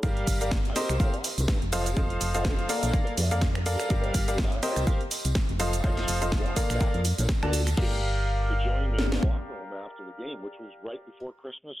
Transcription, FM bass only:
X:1
M:4/4
L:1/16
Q:"Swing 16ths" 1/4=124
K:Gm
V:1 name="FM bass" clef=bass
G,,,2 G,,,4 z C,, z3 C,, z F,,,3 | F,,,2 F,,,4 z B,,, z2 F,,4- F,, z | G,,,2 G,,,4 z C,, z3 C,, z F,,,3 | F,,,2 F,,,4 z B,,, z F,,2 B,,, z D,,3 |
G,,,12 z4 | z16 |]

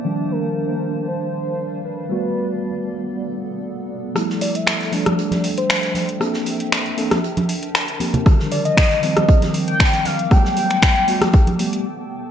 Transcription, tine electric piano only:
X:1
M:4/4
L:1/8
Q:"Swing 16ths" 1/4=117
K:F
V:1 name="Tine electric piano"
[_E,F,G,D]8 | [G,A,=B,^F]8 | [F,G,A,E]3 [F,G,A,D]4- [F,G,A,D] | [B,CDA]3 [B,CDA] z3 [B,CDG] |
[D,_E,F,G,]3 [E,F,G,C]4- [E,F,G,C] | [^F,G,A,=B,]3 [G,A,B,^F] z [G,A,B,G] z2 |]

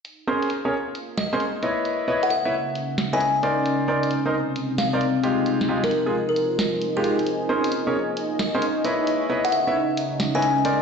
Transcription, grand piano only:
X:1
M:4/4
L:1/16
Q:"Swing 16ths" 1/4=133
K:Bbdor
V:1 name="Grand piano"
z2 [DABc]2 z [DABd] z4 z [DABc] z2 [=E_cd_e]2- | [=E_cd_e]2 [_Fcde]2 z [Fcd_f] z4 z [Fcde] z2 [_EB=c=d]2- | [EBc=d]2 [EBcd]2 z [EBce] z4 z [EBcd] z2 [A,EFG]2- | [A,EFG]2 [A,EFG]2 z [A,EFA] z6 z [A,EFG]2 z |
z2 [DABc]2 z [DABd] z4 z [DABc] z2 [=E_cd_e]2- | [=E_cd_e]2 [_Fcde]2 z [Fcd_f] z4 z [Fcde] z2 [_EB=c=d]2 |]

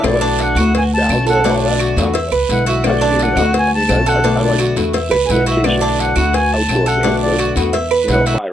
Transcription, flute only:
X:1
M:4/4
L:1/16
Q:1/4=172
K:Bdor
V:1 name="Flute"
d4 f4 g2 a4 f2- | f3/2 z/2 d4 z6 f2 e2 | d4 f4 g2 a4 f2- | f3/2 z/2 d4 z4 z3/2 g/2 f2 e2 |
d4 f4 g2 a4 f2- | f3/2 z/2 d4 z6 f2 e2 |]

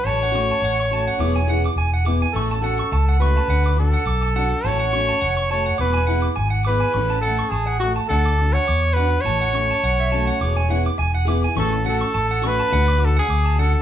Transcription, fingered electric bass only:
X:1
M:4/4
L:1/8
Q:"Swing 16ths" 1/4=104
K:A
V:1 name="Fingered electric bass" clef=bass
A,,,2 A,,,2 E,,,2 E,,,2 | A,,,2 C,,2 D,,2 B,,,2 | A,,,2 =F,,,2 E,,,2 G,,,2 | A,,,2 A,,,2 D,,2 E,,2 |
A,,,2 B,,,2 E,,,2 E,,,2 | A,,,2 A,,,2 D,,2 D,,2 |]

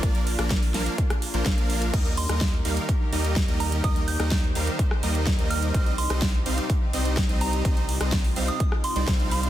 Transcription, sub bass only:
X:1
M:4/4
L:1/16
Q:1/4=126
K:Eb
V:1 name="Sub bass" clef=bass
B,,,3 B,,,3 B,,, z4 B,,, B,,,4 | E,,3 E,,3 E,, z3 E,,3 E,,3 | E,,3 E,,3 E,, z3 E,,3 E,,3 | C,,3 C,,3 C,, z3 C,,3 C,,3 |
C,,3 C,,3 C,, z4 C,, C,,4 |]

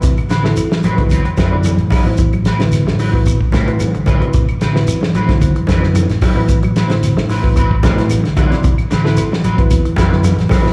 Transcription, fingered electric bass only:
X:1
M:4/4
L:1/16
Q:1/4=112
K:Ador
V:1 name="Fingered electric bass" clef=bass
A,,, z A,,,2 z2 A,,,2 E,, z F,,3 A,,, z A,,,- | A,,,2 A,,,3 A,,,4 A,,, A,,2 A,,, z A,,, z | A,,, z A,,,2 z2 A,,,2 E,, z F,,3 A,,, z A,,,- | A,,,2 A,,,3 A,,,4 A,,, A,,2 A,,, z A,,, z |
A,,, z A,,,2 z2 A,,,2 E,, z F,,3 A,,, z A,,, |]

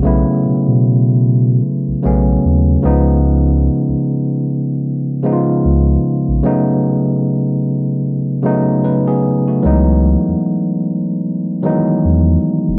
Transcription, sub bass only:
X:1
M:4/4
L:1/16
Q:"Swing 16ths" 1/4=75
K:C#m
V:1 name="Sub bass" clef=bass
B,,, z B,, B,,4- B,, z B,,, B,,,2 D,,2 C,,2- | C,,3 C,, z8 C,,2 z ^A,,, | z16 | C,,3 E,, z8 E,,2 z ^E,,, |]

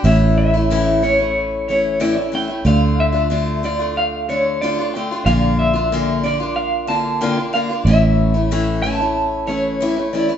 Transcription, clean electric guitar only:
X:1
M:4/4
L:1/8
Q:1/4=92
K:Aphr
V:1 name="Clean electric guitar"
e e2 ^c2 c d g | f e2 d f ^c d g | f e2 d f a g f | e3 a2 ^c2 d |]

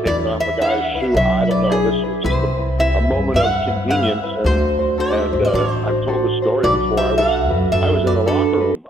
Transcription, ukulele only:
X:1
M:4/4
L:1/8
Q:"Swing" 1/4=110
K:Clyd
V:1 name="Ukulele"
[DE^GB] [DEB] [DEGB] [DEB] [DEGB] [DEB] [DEGB] [DEB] | [CEGB] [CEB] [CEGB] [CEB] [CEGB] [CEB] [CEGB] [CEB] | [DFAc] [DFc] [DFAc] [DFc] [DFAc] [DFc] [DFAc] [DFc] | [DFAB] [DFB] [DFAB] [DFB] [DFAB] [DFB] [DFAB] [DFB] |]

